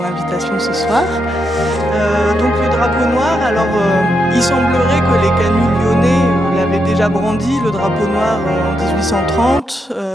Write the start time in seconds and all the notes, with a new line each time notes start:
Already playing: D#2 D#3 F3 A#3 F4 A#4 D#5 F5
0.06 C#4 G5
0.40 G#3 C5 F5
0.74 G3 D#4 G5
1.07 A#3 G4 A#4 D#5
1.42 A#4
1.57 D#3
1.61 G#3
1.66 D#4
1.70 G#4 C5 C6
1.74 C3 G#3 C5 D#5 G#5
2.07 C3 C#5
2.40 C5 D#5
2.74 A#4 F5
3.07 C4 D#4 G#4 G5
3.41 A#3 G#5
3.56 F3
3.61 G#3
3.65 F4
3.69 F1 G#4 C5 G#5
3.74 F2 G#3 C5 G#5
4.07 C4 F4
4.39 A#3 C5 F5
4.72 G4 D#5
5.06 G#4 C5 F5 G#5
5.26 A#4
5.39 G#4
5.56 F3 G4
5.60 G#3
5.65 G#4
5.69 C#5
5.74 G#3 C#4 F4 C#5 F5 G#5
6.42 G5
7.10 G#5
7.44 C6
7.60 D#3
7.65 G3
7.69 F4
7.74 D#2 A#4 C5
7.78 D#2 F3 G3 F4 D#5 F5 G5
7.95 G3 G4 F5
8.12 F3 C#4 A#4 D#5 F5 G5
8.29 G3 G4 F5
8.45 D#2 F3 A#4 D#5 F5 G5
8.63 G3 G4 F5
8.79 F3 D#4 A#4 D#5 F5 G5
8.95 G3 G4 F5
9.12 D#2 F3 G4 A#4 D#5 F5 G5
9.30 G3 G4 F5
9.45 F3 F4 A#4 D#5 F5 G5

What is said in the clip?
l'invitation ce soir. Euh, donc le drapeau noir, alors il semblerait que les canuts lyonnais l'avaient déjà brandi, le drapeau noir en 1830,